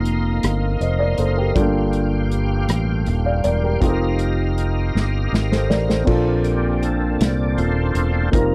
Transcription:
0.00 0.39 F1 medium
0.00 1.51 A#3 medium
0.00 1.52 A#3 medium
0.00 1.52 C4 medium
0.00 1.52 D#4 medium
0.00 1.53 F4 medium
0.00 0.79 A#4 medium
0.00 1.54 D#5 medium
0.00 6.04 F5 medium
0.00 1.52 C6 medium
0.05 closed hi-hat soft
0.43 0.78 G1 medium
0.43 cross-stick medium
0.43 closed hi-hat medium
0.80 1.15 F1 medium
0.80 0.99 C5 soft
0.80 0.99 D#5 soft
0.80 closed hi-hat soft
0.99 1.18 A#4 soft
0.99 1.17 D5 medium
1.18 1.53 F#1 medium
1.18 1.37 A4 soft
1.18 1.36 C5 medium
1.18 closed hi-hat soft
1.37 1.55 G4 soft
1.37 1.73 A#4 medium
1.54 2.65 G1 medium
1.54 2.65 G2 medium
1.54 1.62 A3 soft
1.54 3.77 D4 medium
1.54 3.78 F4 medium
1.54 3.80 G4 medium
1.54 2.67 G4 medium
1.54 2.68 A4 medium
1.54 3.80 G5 medium
1.54 kick medium
1.54 closed hi-hat medium
1.61 3.80 A#3 medium
1.93 closed hi-hat soft
2.31 closed hi-hat soft
2.69 3.04 A1 medium
2.69 cross-stick medium
2.69 closed hi-hat medium
3.06 3.42 D#1 medium
3.06 closed hi-hat soft
3.25 3.43 D5 soft
3.25 3.43 F5 medium
3.44 3.79 E1 medium
3.44 3.63 A#4 soft
3.44 3.62 D5 medium
3.44 closed hi-hat soft
3.64 3.82 G4 soft
3.64 3.89 A#4 medium
3.80 4.91 F1 medium
3.80 6.03 C4 medium
3.80 6.03 D#4 medium
3.80 6.04 F4 medium
3.80 6.06 G4 medium
3.80 6.04 G4 medium
3.80 3.89 A4 medium
3.80 6.05 D#5 medium
3.80 6.06 A#5 medium
3.80 kick medium
3.80 closed hi-hat medium
3.90 5.34 A#4 medium
4.19 closed hi-hat soft
4.58 closed hi-hat soft
4.95 5.29 G1 medium
4.95 snare soft
5.33 5.67 G#1 medium
5.33 snare medium
5.52 5.70 A4 soft
5.52 5.69 C5 soft
5.52 snare medium
5.70 6.05 A1 medium
5.70 5.88 A#4 soft
5.70 5.88 D5 medium
5.70 snare medium
5.88 6.07 A4 soft
5.88 6.24 C5 medium
5.88 snare medium
6.04 7.16 A#1 medium
6.04 7.16 A#2 medium
6.04 8.28 A#3 medium
6.04 8.29 A#3 soft
6.04 8.28 C4 medium
6.04 8.29 C4 soft
6.04 8.29 D4 medium
6.04 8.30 D4 soft
6.04 8.29 F4 medium
6.04 8.30 A4 medium
6.04 kick medium
6.04 crash medium
6.44 6.84 G4 medium
6.44 closed hi-hat soft
6.82 7.21 A4 medium
6.82 closed hi-hat soft
7.19 7.55 C2 medium
7.19 7.59 D5 medium
7.19 snare medium
7.19 closed hi-hat medium
7.58 7.93 D#1 medium
7.58 8.30 F4 medium
7.58 8.30 A4 medium
7.58 8.35 C5 medium
7.58 closed hi-hat soft
7.95 8.30 E1 medium
7.95 closed hi-hat soft
8.32 8.55 F1 medium
8.32 8.55 G3 soft
8.32 8.55 A#3 medium
8.32 8.55 A#3 soft
8.32 8.55 C4 soft
8.32 8.55 D#4 soft
8.32 8.55 D#4 medium
8.32 8.55 F4 medium
8.32 8.55 A#4 medium
8.32 kick medium
8.32 closed hi-hat medium

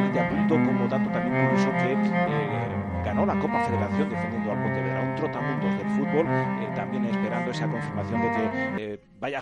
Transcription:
0.00 0.14 G3 medium
0.15 0.34 F3 medium
0.34 0.53 G#3 medium
0.52 0.72 B2 medium
0.72 0.91 G3 medium
0.92 1.11 G#3 medium
1.10 1.31 F3 medium
1.31 1.52 C3 medium
1.53 1.72 G3 medium
1.73 1.92 F3 medium
1.92 2.11 G#3 medium
2.11 2.31 F3 medium
2.30 2.50 D3 medium
2.50 2.69 A#2 medium
2.70 2.89 G2 medium
2.88 3.08 F2 medium
3.10 3.29 G#3 medium
3.31 3.50 G3 medium
3.51 3.70 A#3 medium
3.71 3.91 G2 medium
3.92 4.12 G3 medium
4.13 4.33 F3 medium
4.34 4.55 G#3 medium
4.54 5.38 C3 medium
5.39 5.61 D3 medium
5.61 5.82 G3 medium
5.83 6.04 G#3 medium
6.04 6.26 F3 medium
6.27 6.47 C3 medium
6.47 6.68 G3 medium
6.69 6.89 F3 medium
6.89 7.10 G#3 medium
7.10 7.30 G3 medium
7.30 7.52 F3 medium
7.52 7.73 D#3 medium
7.73 7.93 D3 medium
7.93 8.13 G2 medium
8.15 8.34 A#3 medium
8.35 8.54 A3 soft
8.54 8.73 C4 soft
8.72 8.78 G3 medium

